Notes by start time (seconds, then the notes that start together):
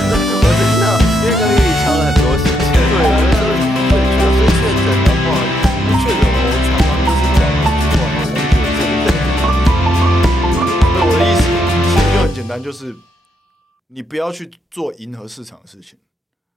Already playing: G2 D3 G3 B3 D4 G4 B4 D5 E5 B5
0.12 G3 B3 D4 B4 D5, closed hi-hat
0.28 G3 B3 D4 B4, closed hi-hat
0.40 A2 E3 A3 C4 E4 A4 E5 C6, kick, closed hi-hat
0.44 A4
0.71 A2 A3 C4 E4 A4, closed hi-hat
0.86 closed hi-hat
0.99 E2 A2 E3 A3 C4 E4 A4, kick, snare
1.28 A2 A3 C4 E4 A4 F#5, closed hi-hat
1.43 A3 C4 E4 A4
1.57 D2 D3 A3 D4 F#4 A4 D5, kick, closed hi-hat
1.87 D3 A3 D4 F#4, closed hi-hat
1.91 A4
2.01 closed hi-hat
2.16 D2 D3 A3 D4 F#4 A4, kick, snare
2.31 E2
2.45 D2 D3 A3 D4, snare
2.49 F#4 A4
2.59 C2 F#4 A4, snare
2.64 D4
2.74 C2 C3 E3 G3 C4 E4 G4 C5 E5 C6, kick, crash
3.00 E3 F#5, closed hi-hat
3.04 G3 C4 E4 C5 G5
3.18 G3 C4 E4, closed hi-hat
3.32 C3 E3 G3 C4 E4 C5 E5, kick, snare, closed hi-hat
3.47 G3 C4 E4
3.61 G3 C4 E4 C5, muted overdriven electric guitar stroke, closed hi-hat
3.76 C4 E4 C5, closed hi-hat
3.80 G3
3.90 C2 D5, kick, closed hi-hat
4.05 G3 C4 E4 C5
4.18 E3 G3 C4 E4 G4 C5, closed hi-hat
4.48 G2 C3 E3 G3 C4 E4 C5, kick, snare, closed hi-hat
4.61 C4 E4 C5
4.65 G3
4.76 E3 G3 C4 E4 C5, closed hi-hat
4.91 G3 C4 E4, closed hi-hat
5.06 C3 E3 G3 C4 E4 C5, kick, closed hi-hat
5.33 E3 G3 C4 E4 C5, closed hi-hat
5.49 G3 C4 E4
5.63 G2 C3 E3 G3 C4 E4 C5 G5, kick, snare, closed hi-hat
5.79 G3 C4 E4
5.89 G3 C4 E4 C5
5.93 C2 A#5, muted overdriven electric guitar stroke, closed hi-hat
6.05 G3 C4 E4 C5, snare, closed hi-hat
6.22 C2, kick, closed hi-hat
6.34 G3 C4 E4 C5
6.47 E3 G3 C4 E4 C5, closed hi-hat
6.51 G3 C4
6.78 C#2 C3 E3 G3 C4 E4 C5 G5, kick, snare, closed hi-hat
6.92 G3 C4 E4 C5
7.05 E3 G3 C4 E4 C5 A#5, closed hi-hat
7.21 G3 C4 E4, closed hi-hat
7.34 D2 D3 E3 A3 D4 F#4 D5 E5, kick, closed hi-hat
7.62 D3 A3 D4 F#4 A5, closed hi-hat
7.67 D5
7.79 A3 D4 F#4, closed hi-hat
7.91 D3 E3 A3 D4 F#4 D5, kick
7.95 D3, snare, closed hi-hat
8.06 A3 D4 F#4
8.19 A3 D4 F#4 D5, muted overdriven electric guitar stroke
8.24 closed hi-hat
8.35 A3 D4 F#4 D5, snare, closed hi-hat
8.51 D2, kick, closed hi-hat
8.64 A3 D4 F#4 D5
8.77 D3 A3 D4 F#4 D5, closed hi-hat
9.08 C2 D3 E3 A3 D4 F#4 D5, kick, snare, closed hi-hat
9.22 A3 D4 F#4 D5
9.36 D3 A3 D4 F#4 D5, closed hi-hat
9.44 C#6
9.48 D4 F#4 D6
9.52 A3, closed hi-hat
9.65 F2 C3 F3 A3 C4 F4 A4 C5 F5 B5 C6, kick, closed hi-hat
9.86 A5
9.94 F3 A3 C4 F4 A4 C5, closed hi-hat
10.02 C#6 D6
10.09 F3 A3 C4 F4
10.23 C2 F2 C3 F3 A3 C4 F4 A4 C5 B5, kick, snare, closed hi-hat
10.36 F3 A3 C4 F4
10.43 A5
10.51 F2 F3 F4 A4 C5, muted overdriven electric guitar stroke, closed hi-hat
10.57 C#6
10.61 D6
10.66 F3 A3 C4 F4 A4 C5, snare, closed hi-hat
10.70 F4
10.81 F2 B5, kick, closed hi-hat
10.95 F3 A3 C4 A4 C5
10.99 F4 A5
11.09 F3 A3 C4 F4 A4, closed hi-hat
11.14 C5
11.20 D5 F5
11.38 F2 C3 F3 A3 C4 F4 A4 C5, kick, snare, closed hi-hat
11.52 A4 C5
11.57 F4
11.67 F3 A3 C4 F4 A4, closed hi-hat
11.71 C5
11.82 F3 A3 C4 F4, closed hi-hat
11.96 G1 G2 G3 B3 D4 G4 B4 G5, snare, open hi-hat